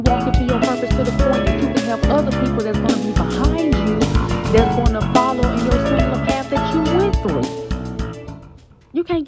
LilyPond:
<<
  \new Staff \with { instrumentName = "Grand piano" } { \time 4/4 \key a \major \tempo 4 = 106 fis''4 e''4 cis''16 d''16 e''8 cis''8 d''8~ | d''2~ d''8 r4. | fis''4 e''4 cis''16 d''16 e''8 e''8 a''8~ | a''2~ a''8 r4. | }
  \new Staff \with { instrumentName = "Clean electric guitar" } { \time 4/4 \key a \major <e' gis' cis''>16 r8 <e' gis' cis''>16 r4 r16 <e' gis' cis''>16 <e' gis' cis''>16 r8. <eis' b' d''>16 r16 | <eis' b' d''>16 r8 <eis' b' d''>16 r4 r16 <eis' b' d''>16 <eis' b' d''>16 r8. <f' bes' d''>16 r16 | <e' a' cis''>16 r8 <e' a' cis''>16 r4 r16 <e' a' cis''>16 <e' a' cis''>16 r8. <e' a' cis''>16 r16 | <e' a' d''>16 r8 <e' a' d''>16 r4 r16 <e' a' d''>16 r4 <e' a' d''>16 r16 | }
  \new Staff \with { instrumentName = "FM electric piano" } { \time 4/4 \key a \major <b cis' e' gis'>4 <b cis' e' gis'>4~ <b cis' e' gis'>16 r16 <b cis' e' gis'>4 <b d' eis' gis'>8~ | <b d' eis' gis'>8. r16 <b d' eis' gis'>4~ <b d' eis' gis'>16 r16 <b d' eis' gis'>8 <bes d' f' a'>4 | <a cis' e' gis'>4 <a cis' e' gis'>4~ <a cis' e' gis'>16 r16 <a cis' e' gis'>4~ <a cis' e' gis'>16 r16 | <cis' d' e' a'>4 <cis' d' e' a'>4~ <cis' d' e' a'>16 r16 <cis' d' e' a'>4~ <cis' d' e' a'>16 r16 | }
  \new Staff \with { instrumentName = "Slap bass" } { \clef bass \time 4/4 \key a \major a,,8 r16 a,,16 r8 cis,8 cis,8 d,8 r8 cis,8 | cis,8 r16 cis,16 r8 b,,8. r16 a,,8 g,,16 a,,16 f,,16 e,,16 | fis,,8 r16 fis,,16 r8 a,,8 a,,8 cis,8 r8 a,,8 | b,,8 r16 b,,16 r8 b,,8 a,,16 r16 gis,,16 fis,,16 r16 fis,,16 gis,,16 a,,16 | }
  \new DrumStaff \with { instrumentName = "Drums" } \drummode { \time 4/4 <hh bd>16 hh16 <hh bd>16 hh16 sn16 hh16 <hh bd>16 <hh sn>16 <hh bd>16 hh16 <hh bd>16 hh16 sn16 hh16 <hh bd>16 hh16 | hh16 hh16 hh16 hh16 sn16 hh16 <hh bd>16 <hh sn>16 <hh bd>16 hh16 <hh bd>16 hh16 sn16 <hh bd>16 hh16 <hh sn>16 | <hh bd>16 hh16 <hh bd>16 hh16 sn16 hh16 <hh bd>16 <hh sn>16 <hh bd>16 hh16 <hh bd>16 hh16 sn16 hh16 hh16 hh16 | hh16 hh16 <hh bd>16 hh16 sn16 hh16 <hh bd>16 hh16 <hh bd>16 hh16 hh16 hh16 sn16 tommh16 toml16 tomfh16 | }
>>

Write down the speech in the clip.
walk into your purpose to the point that you can help other people that's going to be behind you, that's going to follow in your similar path that you went through. You can't,